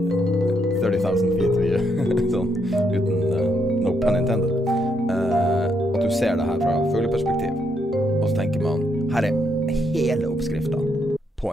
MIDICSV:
0, 0, Header, 1, 2, 480
1, 0, Start_track
1, 0, Tempo, 650054
1, 78, Time_signature, 4, 2, 24, 8
1, 5359, Tempo, 671892
1, 7279, Tempo, 701754
1, 8115, End_track
2, 0, Start_track
2, 0, Title_t, "Marimba"
2, 0, Program_c, 0, 12
2, 0, Note_on_c, 0, 61, 51
2, 78, Note_off_c, 0, 61, 0
2, 81, Note_on_c, 0, 71, 95
2, 83, Note_on_c, 0, 44, 66
2, 141, Note_off_c, 0, 71, 0
2, 141, Note_on_c, 0, 71, 73
2, 197, Note_off_c, 0, 71, 0
2, 197, Note_on_c, 0, 71, 82
2, 199, Note_on_c, 0, 63, 56
2, 249, Note_off_c, 0, 71, 0
2, 249, Note_on_c, 0, 71, 81
2, 302, Note_off_c, 0, 71, 0
2, 302, Note_on_c, 0, 71, 86
2, 317, Note_on_c, 0, 66, 52
2, 355, Note_off_c, 0, 71, 0
2, 355, Note_on_c, 0, 71, 80
2, 387, Note_off_c, 0, 63, 0
2, 413, Note_off_c, 0, 71, 0
2, 413, Note_on_c, 0, 71, 77
2, 438, Note_on_c, 0, 63, 54
2, 471, Note_off_c, 0, 71, 0
2, 471, Note_on_c, 0, 71, 81
2, 506, Note_off_c, 0, 66, 0
2, 523, Note_off_c, 0, 71, 0
2, 523, Note_on_c, 0, 71, 82
2, 557, Note_on_c, 0, 54, 55
2, 573, Note_off_c, 0, 71, 0
2, 573, Note_on_c, 0, 71, 73
2, 626, Note_off_c, 0, 63, 0
2, 630, Note_off_c, 0, 71, 0
2, 630, Note_on_c, 0, 71, 86
2, 680, Note_on_c, 0, 56, 51
2, 687, Note_off_c, 0, 71, 0
2, 687, Note_on_c, 0, 71, 79
2, 737, Note_off_c, 0, 71, 0
2, 737, Note_on_c, 0, 71, 85
2, 746, Note_off_c, 0, 54, 0
2, 765, Note_off_c, 0, 71, 0
2, 794, Note_on_c, 0, 70, 86
2, 795, Note_on_c, 0, 54, 58
2, 796, Note_off_c, 0, 56, 0
2, 917, Note_on_c, 0, 63, 51
2, 986, Note_off_c, 0, 54, 0
2, 1007, Note_off_c, 0, 44, 0
2, 1025, Note_off_c, 0, 70, 0
2, 1035, Note_off_c, 0, 63, 0
2, 1036, Note_on_c, 0, 68, 98
2, 1041, Note_on_c, 0, 47, 82
2, 1158, Note_on_c, 0, 54, 49
2, 1280, Note_on_c, 0, 58, 59
2, 1347, Note_off_c, 0, 54, 0
2, 1402, Note_on_c, 0, 54, 55
2, 1469, Note_off_c, 0, 58, 0
2, 1497, Note_off_c, 0, 68, 0
2, 1518, Note_on_c, 0, 58, 53
2, 1521, Note_on_c, 0, 66, 88
2, 1593, Note_off_c, 0, 54, 0
2, 1642, Note_on_c, 0, 59, 48
2, 1715, Note_off_c, 0, 58, 0
2, 1766, Note_off_c, 0, 59, 0
2, 1769, Note_on_c, 0, 58, 60
2, 1892, Note_on_c, 0, 54, 55
2, 1969, Note_off_c, 0, 58, 0
2, 1991, Note_off_c, 0, 47, 0
2, 1999, Note_off_c, 0, 66, 0
2, 2013, Note_on_c, 0, 75, 99
2, 2016, Note_off_c, 0, 54, 0
2, 2018, Note_on_c, 0, 44, 69
2, 2140, Note_on_c, 0, 67, 61
2, 2259, Note_on_c, 0, 70, 60
2, 2330, Note_off_c, 0, 67, 0
2, 2377, Note_on_c, 0, 67, 60
2, 2447, Note_off_c, 0, 70, 0
2, 2473, Note_off_c, 0, 75, 0
2, 2497, Note_on_c, 0, 58, 60
2, 2499, Note_on_c, 0, 72, 91
2, 2565, Note_off_c, 0, 67, 0
2, 2615, Note_on_c, 0, 60, 54
2, 2683, Note_off_c, 0, 58, 0
2, 2731, Note_off_c, 0, 60, 0
2, 2731, Note_on_c, 0, 58, 63
2, 2852, Note_on_c, 0, 67, 58
2, 2919, Note_off_c, 0, 58, 0
2, 2938, Note_off_c, 0, 44, 0
2, 2950, Note_off_c, 0, 72, 0
2, 2967, Note_on_c, 0, 48, 83
2, 2968, Note_off_c, 0, 67, 0
2, 2968, Note_on_c, 0, 75, 110
2, 3092, Note_on_c, 0, 67, 59
2, 3204, Note_on_c, 0, 70, 69
2, 3280, Note_off_c, 0, 67, 0
2, 3327, Note_on_c, 0, 67, 56
2, 3396, Note_off_c, 0, 70, 0
2, 3426, Note_off_c, 0, 75, 0
2, 3447, Note_on_c, 0, 58, 61
2, 3447, Note_on_c, 0, 79, 101
2, 3517, Note_off_c, 0, 67, 0
2, 3568, Note_on_c, 0, 60, 50
2, 3636, Note_off_c, 0, 58, 0
2, 3685, Note_off_c, 0, 60, 0
2, 3685, Note_on_c, 0, 58, 60
2, 3804, Note_on_c, 0, 67, 66
2, 3874, Note_off_c, 0, 58, 0
2, 3893, Note_off_c, 0, 48, 0
2, 3903, Note_off_c, 0, 79, 0
2, 3922, Note_off_c, 0, 67, 0
2, 3924, Note_on_c, 0, 77, 109
2, 3925, Note_on_c, 0, 43, 72
2, 4034, Note_on_c, 0, 67, 59
2, 4157, Note_on_c, 0, 70, 59
2, 4226, Note_off_c, 0, 67, 0
2, 4282, Note_on_c, 0, 67, 59
2, 4348, Note_off_c, 0, 70, 0
2, 4379, Note_off_c, 0, 77, 0
2, 4393, Note_on_c, 0, 58, 61
2, 4395, Note_on_c, 0, 74, 95
2, 4471, Note_off_c, 0, 67, 0
2, 4519, Note_on_c, 0, 60, 53
2, 4587, Note_off_c, 0, 58, 0
2, 4636, Note_on_c, 0, 58, 64
2, 4638, Note_off_c, 0, 60, 0
2, 4760, Note_on_c, 0, 67, 58
2, 4828, Note_off_c, 0, 58, 0
2, 4850, Note_off_c, 0, 43, 0
2, 4857, Note_off_c, 0, 74, 0
2, 4879, Note_on_c, 0, 50, 69
2, 4879, Note_on_c, 0, 77, 98
2, 4950, Note_off_c, 0, 67, 0
2, 5001, Note_on_c, 0, 67, 63
2, 5071, Note_off_c, 0, 50, 0
2, 5121, Note_on_c, 0, 70, 63
2, 5192, Note_off_c, 0, 67, 0
2, 5231, Note_on_c, 0, 67, 61
2, 5313, Note_off_c, 0, 70, 0
2, 5342, Note_off_c, 0, 77, 0
2, 5359, Note_on_c, 0, 58, 58
2, 5360, Note_on_c, 0, 79, 95
2, 5428, Note_off_c, 0, 67, 0
2, 5484, Note_on_c, 0, 60, 53
2, 5550, Note_off_c, 0, 58, 0
2, 5601, Note_off_c, 0, 60, 0
2, 5601, Note_on_c, 0, 58, 55
2, 5723, Note_on_c, 0, 67, 58
2, 5791, Note_off_c, 0, 58, 0
2, 5818, Note_off_c, 0, 79, 0
2, 5837, Note_on_c, 0, 44, 70
2, 5838, Note_on_c, 0, 72, 92
2, 5840, Note_off_c, 0, 67, 0
2, 5957, Note_on_c, 0, 51, 55
2, 6076, Note_on_c, 0, 58, 54
2, 6147, Note_off_c, 0, 51, 0
2, 6196, Note_on_c, 0, 51, 54
2, 6267, Note_off_c, 0, 58, 0
2, 6295, Note_off_c, 0, 72, 0
2, 6319, Note_on_c, 0, 58, 50
2, 6321, Note_on_c, 0, 68, 75
2, 6386, Note_off_c, 0, 51, 0
2, 6440, Note_on_c, 0, 60, 52
2, 6509, Note_off_c, 0, 58, 0
2, 6558, Note_off_c, 0, 60, 0
2, 6565, Note_on_c, 0, 58, 54
2, 6679, Note_on_c, 0, 51, 49
2, 6753, Note_off_c, 0, 58, 0
2, 6768, Note_off_c, 0, 44, 0
2, 6781, Note_off_c, 0, 68, 0
2, 6805, Note_on_c, 0, 72, 88
2, 6806, Note_on_c, 0, 58, 56
2, 6870, Note_off_c, 0, 51, 0
2, 6928, Note_on_c, 0, 51, 49
2, 6995, Note_off_c, 0, 58, 0
2, 7050, Note_on_c, 0, 58, 55
2, 7116, Note_off_c, 0, 51, 0
2, 7164, Note_on_c, 0, 51, 50
2, 7238, Note_off_c, 0, 58, 0
2, 7266, Note_off_c, 0, 72, 0
2, 7289, Note_on_c, 0, 70, 73
2, 7293, Note_on_c, 0, 58, 49
2, 7354, Note_off_c, 0, 51, 0
2, 7403, Note_on_c, 0, 60, 44
2, 7475, Note_off_c, 0, 58, 0
2, 7519, Note_off_c, 0, 60, 0
2, 7525, Note_on_c, 0, 58, 47
2, 7644, Note_on_c, 0, 51, 48
2, 7713, Note_off_c, 0, 58, 0
2, 7743, Note_off_c, 0, 70, 0
2, 7761, Note_off_c, 0, 51, 0
2, 7761, Note_on_c, 0, 68, 66
2, 7763, Note_on_c, 0, 49, 61
2, 7810, Note_off_c, 0, 68, 0
2, 7810, Note_on_c, 0, 68, 51
2, 7861, Note_off_c, 0, 68, 0
2, 7861, Note_on_c, 0, 68, 56
2, 7884, Note_on_c, 0, 56, 47
2, 7912, Note_off_c, 0, 68, 0
2, 7912, Note_on_c, 0, 68, 53
2, 7965, Note_off_c, 0, 68, 0
2, 7965, Note_on_c, 0, 68, 58
2, 8001, Note_on_c, 0, 60, 44
2, 8015, Note_off_c, 0, 68, 0
2, 8015, Note_on_c, 0, 68, 55
2, 8070, Note_off_c, 0, 68, 0
2, 8070, Note_on_c, 0, 68, 60
2, 8075, Note_off_c, 0, 56, 0
2, 8115, Note_off_c, 0, 49, 0
2, 8115, Note_off_c, 0, 60, 0
2, 8115, Note_off_c, 0, 68, 0
2, 8115, End_track
0, 0, End_of_file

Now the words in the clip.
30 000 feet view, sånn uten uh, no pun intended uh, at du ser det her fra fugleperspektiv. Og så tenker man her er hele oppskrifta på